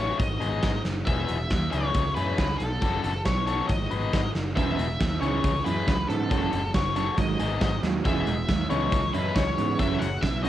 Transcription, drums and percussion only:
0.19 kick, closed hi-hat
0.41 closed hi-hat
0.63 kick, snare, closed hi-hat
0.85 snare, closed hi-hat
1.07 kick, closed hi-hat
1.28 closed hi-hat
1.50 kick, snare, closed hi-hat
1.72 closed hi-hat
1.94 kick, closed hi-hat
2.16 closed hi-hat
2.38 kick, snare, closed hi-hat
2.60 closed hi-hat
2.82 kick, closed hi-hat
3.04 closed hi-hat
3.25 kick, snare, closed hi-hat
3.47 closed hi-hat
3.69 kick, closed hi-hat
3.91 closed hi-hat
4.13 kick, snare, closed hi-hat
4.35 snare, closed hi-hat
4.57 kick, closed hi-hat
4.79 closed hi-hat
5.01 kick, snare, closed hi-hat
5.23 closed hi-hat
5.44 kick, closed hi-hat
5.66 closed hi-hat
5.88 kick, snare, closed hi-hat
6.10 closed hi-hat
6.31 kick, closed hi-hat
6.53 closed hi-hat
6.74 kick, snare, closed hi-hat
6.96 closed hi-hat
7.18 kick, closed hi-hat
7.40 closed hi-hat
7.61 kick, snare, closed hi-hat
7.83 snare, closed hi-hat
8.05 kick, closed hi-hat
8.27 closed hi-hat
8.48 kick, snare, closed hi-hat
8.70 closed hi-hat
8.92 kick, closed hi-hat
9.14 closed hi-hat
9.36 kick, snare, closed hi-hat
9.58 closed hi-hat
9.79 kick, closed hi-hat
10.02 closed hi-hat
10.23 kick, snare, closed hi-hat
10.45 closed hi-hat

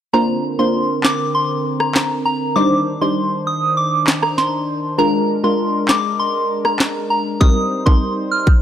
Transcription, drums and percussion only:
1.04 snare, clap
1.80 cross-stick
1.95 snare, clap
4.07 snare, clap
4.23 cross-stick
4.38 snare
5.89 snare, clap
6.65 cross-stick
6.80 snare, clap
7.41 kick
7.87 kick
8.47 kick

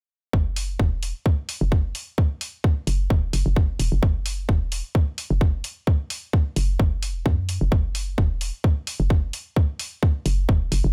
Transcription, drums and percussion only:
0.33 kick
0.56 open hi-hat
0.80 kick
1.03 open hi-hat
1.26 kick
1.49 open hi-hat
1.72 kick
1.95 open hi-hat
2.18 kick
2.41 open hi-hat
2.64 kick
2.87 open hi-hat
3.10 kick
3.33 open hi-hat
3.56 kick
3.80 open hi-hat
4.03 kick
4.26 open hi-hat
4.49 kick
4.72 open hi-hat
4.95 kick
5.18 open hi-hat
5.41 kick
5.64 open hi-hat
5.87 kick
6.10 open hi-hat
6.33 kick
6.56 open hi-hat
6.79 kick
7.03 open hi-hat
7.26 kick
7.49 open hi-hat
7.72 kick
7.95 open hi-hat
8.18 kick
8.41 open hi-hat
8.64 kick
8.87 open hi-hat
9.10 kick
9.33 open hi-hat
9.56 kick
9.79 open hi-hat
10.03 kick
10.26 open hi-hat
10.49 kick
10.72 open hi-hat

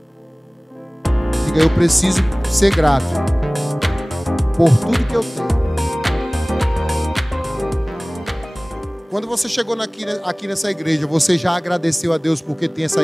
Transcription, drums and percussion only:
1.05 kick, closed hi-hat
1.33 cross-stick, open hi-hat
1.49 closed hi-hat
1.61 kick, clap, closed hi-hat, cowbell
1.89 open hi-hat
2.04 closed hi-hat
2.16 kick, clap, closed hi-hat
2.32 closed hi-hat
2.44 cross-stick, open hi-hat
2.60 closed hi-hat
2.72 kick, clap, closed hi-hat
2.87 closed hi-hat
3.00 open hi-hat
3.15 closed hi-hat
3.27 kick, closed hi-hat
3.55 cross-stick, open hi-hat
3.71 closed hi-hat
3.83 kick, clap, closed hi-hat, cowbell
3.98 closed hi-hat
4.11 open hi-hat
4.26 closed hi-hat
4.39 kick, closed hi-hat
4.54 closed hi-hat
4.66 cross-stick, open hi-hat
4.82 closed hi-hat
4.94 kick, clap, closed hi-hat
5.10 closed hi-hat
5.22 open hi-hat
5.37 closed hi-hat
5.50 kick, closed hi-hat
5.78 cross-stick, open hi-hat
5.93 closed hi-hat
6.05 kick, clap, closed hi-hat, cowbell
6.33 open hi-hat
6.49 closed hi-hat
6.61 kick, clap, closed hi-hat
6.77 closed hi-hat
6.89 cross-stick, open hi-hat
7.04 closed hi-hat
7.17 kick, clap, closed hi-hat
7.32 closed hi-hat
7.44 open hi-hat
7.60 closed hi-hat
7.72 kick, closed hi-hat
8.00 cross-stick, open hi-hat
8.15 closed hi-hat
8.28 kick, clap, closed hi-hat, cowbell
8.43 closed hi-hat
8.56 open hi-hat
8.71 closed hi-hat
8.83 kick, closed hi-hat
8.99 closed hi-hat
9.11 cross-stick, open hi-hat
9.26 closed hi-hat
9.39 kick, clap, closed hi-hat
9.54 closed hi-hat
9.67 open hi-hat
9.82 closed hi-hat

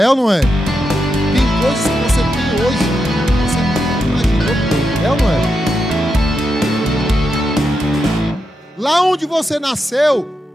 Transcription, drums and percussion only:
0.42 kick, ride
0.66 ride
0.90 snare, ride
1.14 ride
1.38 kick, ride
1.62 ride
1.85 snare, ride
2.09 kick, ride
2.33 ride
2.57 ride
2.80 snare, ride
3.05 ride
3.28 kick, ride
3.52 ride
3.76 snare, ride
4.01 ride
4.24 kick, ride
4.48 ride
4.71 snare, ride
4.96 ride
5.19 kick, ride
5.43 ride
5.67 snare, ride
5.91 ride
6.15 kick, ride
6.38 ride
6.62 snare, ride
6.86 ride
7.09 kick, ride
7.33 ride
7.57 snare, ride
7.80 ride
7.92 snare
8.04 snare, china

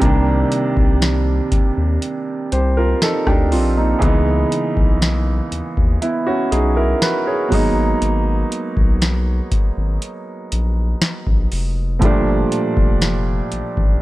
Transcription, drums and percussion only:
0.02 kick, closed hi-hat
0.52 closed hi-hat
0.77 kick
1.02 snare, closed hi-hat
1.52 kick, closed hi-hat
2.02 closed hi-hat
2.52 closed hi-hat
3.02 snare, closed hi-hat
3.27 kick, cross-stick
3.52 open hi-hat
4.02 kick, closed hi-hat
4.52 closed hi-hat
4.77 kick
5.02 snare, closed hi-hat
5.52 closed hi-hat
5.77 kick
6.02 closed hi-hat
6.52 closed hi-hat
7.02 snare, closed hi-hat
7.52 kick, open hi-hat
8.02 closed hi-hat
8.52 closed hi-hat
8.77 kick
9.02 snare, closed hi-hat
9.52 kick, closed hi-hat
10.02 closed hi-hat
10.52 closed hi-hat
11.02 snare, closed hi-hat
11.27 kick
11.52 open hi-hat
12.02 kick, closed hi-hat
12.52 closed hi-hat
12.77 kick
13.02 snare, closed hi-hat
13.52 closed hi-hat
13.77 kick

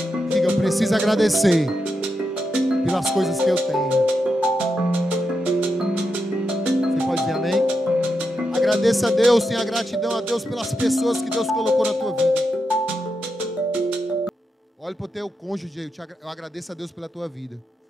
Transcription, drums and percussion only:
0.31 maracas
0.49 maracas
0.99 maracas
1.34 maracas
1.51 maracas
1.86 maracas
2.03 maracas
2.37 maracas
2.54 maracas
2.89 maracas
3.06 maracas
3.39 maracas
3.57 maracas
3.91 maracas
4.08 maracas
4.43 maracas
4.60 maracas
4.94 maracas
5.11 maracas
5.46 maracas
5.63 maracas
5.97 maracas
6.14 maracas
6.49 maracas
6.66 maracas
7.00 maracas
7.17 maracas
7.52 maracas
7.69 maracas
8.03 maracas
8.20 maracas
8.54 maracas
8.72 maracas
9.06 maracas
9.24 maracas
9.58 maracas
9.75 maracas
10.10 maracas
10.27 maracas
10.63 maracas
10.80 maracas
11.15 maracas
11.32 maracas
11.67 maracas
11.85 maracas
12.19 maracas
12.36 maracas
12.71 maracas
12.89 maracas
13.23 maracas
13.40 maracas
13.74 maracas
13.92 maracas

